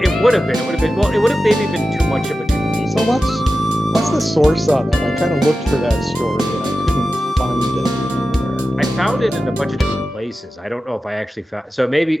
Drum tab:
CC |----------|----------|----------|----------|
HH |xxxxxxxxxx|xxxxxxxxxx|xxxxxxxxxx|xxxxxxxxxx|
SD |--o---o---|--o-o-o---|--oo--oo--|-oo---o---|
BD |o--oo---o-|o--oo---o-|o--oo---o-|o---o-----|

CC |x---------|
HH |----------|
SD |----------|
BD |o---------|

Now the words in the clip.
It would have been. It would have been. Well, it would have maybe been too much of a convenience. So what's What's the uh, source on that? I kind of looked for that story and I couldn't find it anywhere. I found yeah. it in a bunch of different places. I don't know if I actually found. So maybe